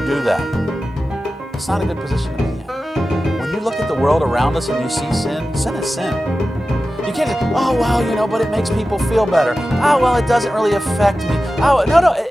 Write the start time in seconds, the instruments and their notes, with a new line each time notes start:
Already playing: tenor saxophone A#4
0.11 grand piano A#2 A#3 A#4, cowbell, high conga, low agogo
0.25 high conga, low agogo
0.39 grand piano D#3 D#4 D#5, cowbell, high conga, low agogo, claves
0.53 double bass F1, cowbell, high conga
0.68 grand piano C3 C4 C5, cowbell, high conga, low agogo
0.81 double bass A#1, grand piano D#3 D#4 D#5, high conga, low agogo, claves
0.96 double bass C2, cowbell, high conga, low agogo
1.10 grand piano G3 G4 G5, high conga, low agogo
1.25 cowbell, high conga, low agogo, claves
1.39 grand piano C4 C5 C6, high conga
1.53 cowbell, high conga, low agogo
1.68 double bass F2, grand piano D#3 D#4 D#5, low agogo
1.81 cowbell, high conga, low conga, low agogo, claves
1.96 grand piano C3 C4 C5, high conga
2.10 double bass A#1, cowbell, high conga, low agogo, claves
2.25 grand piano D#3 D#4 D#5, cowbell
2.38 double bass A#1, grand piano A#3 D#4 F4, cowbell, high conga, high timbale, claves
2.69 tenor saxophone C4
2.83 tenor saxophone D#4
2.95 double bass F2, grand piano C4 D#4 F4, tenor saxophone F4, cowbell, high conga, high timbale, claves
3.10 double bass F2, grand piano C4 D#4 F4, cowbell, high conga, high timbale, claves
3.24 double bass F2, grand piano C4 D#4 F4, tenor saxophone C5, cowbell, high conga, high timbale, claves
3.40 tenor saxophone A#4
3.53 cowbell, high conga, low agogo, claves
3.68 grand piano D#3 D#4 G4, trumpet section G4 A#4 D#5, high conga
3.82 cowbell, high conga, low agogo
3.96 double bass F2, grand piano C3 C4 C5, trumpet section D#4 G#4 C5, low agogo
4.10 cowbell, high conga, low conga, low agogo, claves
4.25 grand piano D#3 D#4 F4, trumpet section D#4 G#4 C5, high conga, low conga
4.39 double bass A#1, grand piano C3 C4 C5, cowbell, high conga, low agogo, claves
4.54 trumpet section D5, cowbell, high conga
4.68 grand piano A#2 A#3 A#4, trumpet section A#4 D#5, cowbell, high conga, low agogo
4.82 grand piano D#3 D#4 F4, trumpet section A#4 F5, high conga, low agogo
4.96 grand piano A#2 A#3 A#4, cowbell, high conga, low agogo, claves
5.11 double bass F1, grand piano D#3 D#4 F4, cowbell, high conga
5.25 cowbell, high conga, low agogo
5.40 double bass A#1, grand piano D#3 D#4 F4, high conga, low agogo, claves
5.54 double bass C2, cowbell, high conga, low timbale, low agogo
5.68 grand piano C3 C4 C5, low agogo
5.82 cowbell, high conga, low agogo, claves
5.97 grand piano D#3 D#4 G4, trumpet section G4 A#4 D#5, high conga
6.12 cowbell, high conga, low agogo
6.26 double bass F2, grand piano C3 C4 C5, trumpet section D#4 G#4 C5, low agogo
6.40 cowbell, high conga, low conga, low agogo, claves
6.55 grand piano D#3 D#4 F4, trumpet section D#4 G#4 C5, high conga, low conga
6.68 double bass A#1, grand piano C3 C4 C5, cowbell, high conga, low timbale, low agogo, claves
6.84 trumpet section D5, cowbell, high conga
6.98 grand piano A#2 A#3 A#4, trumpet section A#4 D#5, cowbell, high conga, low agogo
7.13 grand piano D#3 D#4 F4, trumpet section A#4 F5, high conga, low agogo
7.26 grand piano A#2 A#3 A#4, cowbell, high conga, low agogo, claves
7.41 double bass F1, grand piano D#3 D#4 F4, baritone saxophone A#3, cowbell, high bongo, high conga
7.51 high bongo
7.55 baritone saxophone C4, cowbell, high conga, low agogo
7.60 low bongo
7.70 double bass A#1, grand piano D#3 D#4 F4, baritone saxophone D#4, low bongo, high conga, low agogo, claves
7.80 low bongo
7.85 double bass C2, baritone saxophone F4, cowbell, high conga, low timbale, low agogo
7.89 low bongo
7.99 grand piano C3 C4 C5, baritone saxophone D#4, low bongo, high conga, low agogo
8.08 low bongo
8.13 cowbell, high conga, low agogo, claves
8.28 grand piano D#3 D#4 G4, trumpet section G4 A#4 D#5, high conga
8.42 cowbell, high conga, low agogo
8.55 double bass F2, grand piano C3 C4 C5, trumpet section D#4 G#4 C5, low agogo
8.70 cowbell, high conga, low conga, low agogo, claves
8.85 grand piano D#3 D#4 F4, trumpet section D#4 G#4 C5, high conga, low conga
8.98 double bass A#1, grand piano C3 C4 C5, cowbell, high conga, low agogo, claves
9.14 trumpet section D5, cowbell, high conga
9.27 grand piano A#2 A#3 A#4, trumpet section A#4, cowbell, high conga, low agogo
9.32 trumpet section D#5
9.43 grand piano D#3 D#4 F4, trumpet section F5, high conga, low agogo
9.47 trumpet section A#4
9.56 grand piano A#2 A#3 A#4, cowbell, high conga, low agogo, claves
9.70 double bass F1, grand piano D#3 D#4 F4, baritone saxophone D4, cowbell, high conga
9.85 baritone saxophone C4, cowbell, low agogo
9.99 double bass A#1, grand piano D#3 D#4 F4, baritone saxophone F4, high conga, low agogo, claves
10.13 double bass C2, baritone saxophone D#4, cowbell, high conga, low agogo
10.28 grand piano C3 C4 C5, baritone saxophone D#4, high conga, low agogo
10.42 cowbell, high conga, low agogo, claves
10.57 grand piano D#3 D#4 G4, trumpet section G4 A#4 D#5, high conga
10.72 cowbell, high conga, low agogo
10.85 double bass F2, grand piano C3 C4 C5, trumpet section C5, low agogo
11.00 trumpet section D#4 G#4 C5, cowbell, high conga, low conga, low agogo, claves
11.14 grand piano D#3 D#4 F4, trumpet section G#4 C5, high conga, low conga
11.19 trumpet section D#5
11.29 double bass A#1, grand piano C3 C4 C5, cowbell, high conga, low agogo, claves
11.44 trumpet section A#4 F5, cowbell
11.57 double bass A#1, grand piano A#3 D#4 F4, trumpet section F4 A#4 D#5, cowbell, high conga, high timbale, claves
11.86 double bass A#1, grand piano A#3 D#4 F4, trumpet section F4 A#4 D#5, cowbell, high conga, high timbale, claves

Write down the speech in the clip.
do that. It's not a good position to be in. When you look at the world around us and you see sin, sin is sin. You can't say, oh, well, you know, but it makes people feel better. Oh, well, it doesn't really affect me. Oh, no, no, it,